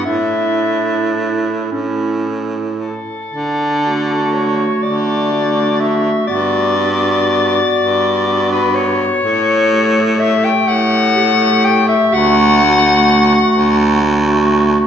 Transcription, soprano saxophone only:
\new Staff \with { instrumentName = "Soprano saxophone" } { \time 6/8 \key d \major \tempo 4. = 41 e''4. r4 a'8~ | a'4 cis''8 d''4 e''8 | d''2~ d''16 b'16 cis''8~ | cis''4 e''16 g''16 fis''4 g''16 e''16 |
fis''2~ fis''8 r8 | }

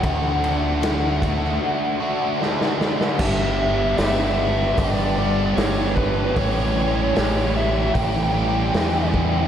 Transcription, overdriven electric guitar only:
\new Staff \with { instrumentName = "Overdriven electric guitar" } { \time 4/4 \key g \lydian \tempo 4 = 76 <d a d' fis'>4 <d a d' fis'>8 <a d' fis'>4 <a d' fis'>8 <d a d' fis'>4 | <g, d g b d' g'>4 <g b d' g'>4 <g, d g b d' g'>8 <g b d' g'>8 <g b d' g'>4 | <a, e g cis' g'>4 <e g cis' g'>4 <a, e g cis' g'>8 <g cis' g'>8 <e g cis' g'>4 | }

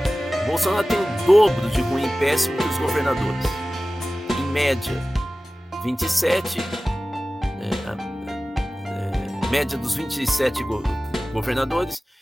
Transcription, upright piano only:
\new Staff \with { instrumentName = "Upright piano" } { \time 6/8 \key g \minor \tempo 4. = 70 c''8 ees''4 f''4 c''8 | f'8 a'8 g'8 a'16. g'32 a'4 | a'2 r4 | r2. |
a''8 a''8 g''4 g''8 f''8 | g''8 f''8 g''16. a''32 bes''4~ bes''32 r16. | c'''8 c'''8 a''4. g''8 | }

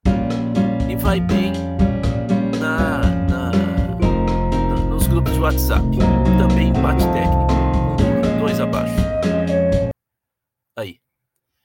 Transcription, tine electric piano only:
\new Staff \with { instrumentName = "Tine electric piano" } { \time 4/4 \key bes \dorian \tempo 4 = 121 << { r1 | r1 | r1 | r4. ges''8 f''8 a''8 c'''4 |
\key bes \minor r1 | } \\ { r1 | r1 | <f' c'' ees'' bes''>1 | <ges' c'' ees'' bes''>2 <f' c'' ees'' a''>2 |
r1 | } >> }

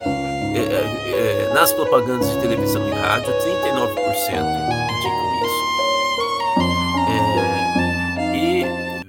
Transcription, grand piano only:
\new Staff \with { instrumentName = "Grand piano" } { \time 12/8 \key des \major \tempo 4. = 55 des,8 aes,8 aes'8 ces''8 aes'8 ces''8 des,8 aes,8 aes'8 ces''8 aes'8 ces''8 | ees,8 bes,8 ges'8 bes'8 des''8 bes'8 f,8 des'8 <f' bes'>8 f,8 ees'8 <f' c''>8 | }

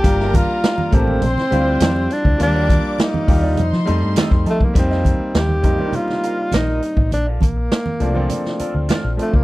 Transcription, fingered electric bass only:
\new Staff \with { instrumentName = "Fingered electric bass" } { \clef bass \time 4/4 \key f \mixolydian \tempo 4 = 102 g,,8. r8. a,,8 bes,,16 r16 d,8 f,8 r16 d,16 | ees,8. r8. ees,8 f,16 f16 f,16 g,16 r16 f,16 f8 | f,8. r16 ees,8 f,16 r4 r16 bes,,8 r16 a,,16 | bes,,8 bes,,8 r8 c,8 r8. d,16 r16 bes,,16 r16 des,16 | }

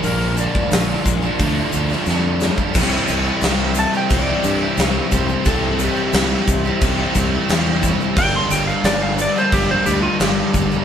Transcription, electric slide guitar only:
\new Staff \with { instrumentName = "Electric slide guitar" } { \time 4/4 \key c \mixolydian \tempo 4 = 89 bes'8 d''2. r8 | r4. a''16 g''16 d''4. c''8 | a'8 g'2. r8 | g''16 c'''16 g''16 f''16 d''16 f''16 d''16 c''16 g'16 c''16 g'16 f'16 g'4 | }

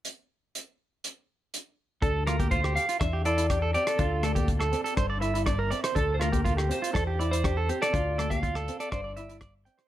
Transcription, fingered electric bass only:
\new Staff \with { instrumentName = "Fingered electric bass" } { \clef bass \time 4/4 \key d \minor \tempo 4 = 122 r1 | d,2 e,2 | d,2 g,,2 | d,2 e,2 |
d,2 g,,2 | }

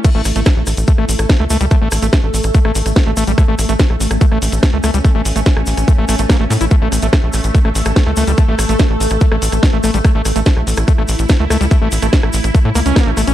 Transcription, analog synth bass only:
\new Staff \with { instrumentName = "Analog synth bass" } { \clef bass \time 4/4 \key a \major \tempo 4 = 144 r16 a,,16 a,,16 a,,16 r16 bes,,16 a,,16 a,,16 r16 a,,16 a,,16 a,,16 r16 cis,16 cis,16 cis,16 | r16 a,,16 a,,16 a,,16 r16 a,,16 a,,16 a,,16 r16 a,,16 a,,16 a,,16 r16 a,,16 a,,16 a,,16 | r16 a,,16 a,,16 a,,16 r16 bes,,16 a,,16 a,,16 r16 a,,16 a,,16 a,,16 r16 cis,16 cis,16 cis,16 | r16 a,,16 a,,16 a,,16 r16 a,,16 a,,16 a,,16 r16 a,,16 a,,16 a,,16 r16 a,,16 a,16 a,,16 |
r16 a,,16 a,,16 a,,16 r16 bes,,16 a,,16 a,,16 r16 a,,16 a,,16 a,,16 r16 cis,16 cis,16 cis,16 | r16 a,,16 a,,16 a,,16 r16 a,,16 a,,16 a,,16 r16 a,,16 a,,16 a,,16 r16 a,,16 a,,16 a,,16 | r16 a,,16 a,,16 a,,16 r16 bes,,16 a,,16 a,,16 r16 a,,16 a,,16 a,,16 r16 cis,16 cis,16 cis,16 | r16 a,,16 a,,16 a,,16 r16 a,,16 a,,16 a,,16 r16 a,16 cis,16 cis,16 r16 a,,16 a,,16 a,,16 | }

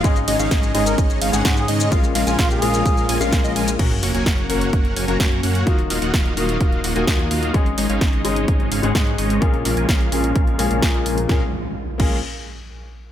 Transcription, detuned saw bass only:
\new Staff \with { instrumentName = "Detuned saw bass" } { \clef bass \time 4/4 \key bes \minor \tempo 4 = 128 aes,,8 aes,,16 aes,,16 aes,,8 aes,,8 aes,,8 aes,,16 aes,,16 aes,8 aes,8 | bes,,8 bes,,16 bes,,16 bes,,8 bes,,8 bes,,8 bes,,16 bes,,8 bes,,16 bes,,8 | ges,,8 ges,,16 ges,,16 ges,,8 ges,,8 ges,,8 ges,,16 ges,,16 ges,8 ges,8 | ees,,8 ees,,16 ees,,16 ees,,8 ees,,8 ees,,8 ees,,16 ees,,16 ees,8 ees,8 |
aes,,8 aes,,16 aes,,16 aes,,8 aes,,8 aes,,8 aes,,16 aes,,16 aes,8 aes,,8 | bes,,8 bes,,16 bes,,16 bes,,8 bes,,8 bes,,8 bes,,16 bes,,8 bes,,16 bes,,8 | bes,,16 r4 r16 bes,,8 r2 | }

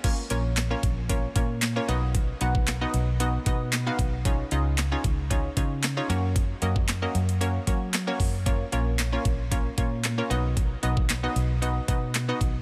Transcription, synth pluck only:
\new Staff \with { instrumentName = "Synth pluck" } { \time 4/4 \key bes \phrygian \tempo 4 = 114 <bes des' f' bes' des''>16 r16 <bes des' f' bes' des''>8 r16 <bes des' f' bes' des''>8 r16 <bes des' f' bes' des''>16 r16 <bes des' f' bes' des''>8 r16 <bes des' f' bes' des''>16 <b dis' fis' b' dis''>8~ | <b dis' fis' b' dis''>16 r16 <b dis' fis' b' fis''>8 r16 <b dis' fis' b' dis''>8 r16 <b dis' fis' b' dis''>16 r16 <b dis' fis' b' dis''>8 r16 <b dis' fis' b' f''>8 r16 | <des' ees' f' aes' des''>16 r16 <des' ees' f' aes' ees''>8 r16 <des' ees' f' aes' des''>8 r16 <des' ees' f' aes' des''>16 r16 <des' ees' f' aes' des''>8 r16 <des' ees' f' aes' des''>16 <bes des' ges' bes' des''>8~ | <bes des' ges' bes' des''>16 r16 <bes des' ges' bes' ees''>8 r16 <bes des' ges' bes' ees''>8 r16 <bes des' ges' bes' des''>16 r16 <bes des' ges' bes' des''>8 r16 <bes des' ges' bes' des''>8 r16 |
<bes des' f' bes' des''>16 r16 <bes des' f' bes' des''>8 r16 <bes des' f' bes' des''>8 r16 <bes des' f' bes' des''>16 r16 <bes des' f' bes' des''>8 r16 <bes des' f' bes' des''>16 <b dis' fis' b' dis''>8~ | <b dis' fis' b' dis''>16 r16 <b dis' fis' b' dis''>8 r16 <b dis' fis' b' dis''>8 r16 <b dis' fis' b' dis''>16 r16 <b dis' fis' b' dis''>8 r16 <b dis' fis' b' dis''>8 r16 | }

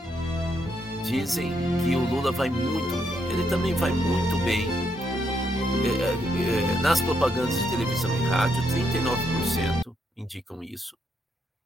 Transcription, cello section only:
\new Staff \with { instrumentName = "Cello section" } { \clef bass \time 4/4 \key f \major \tempo 4 = 98 e,4 a,8. g,16 f,2 | f,1 | c,2 f,2 | \key c \mixolydian e,1 | }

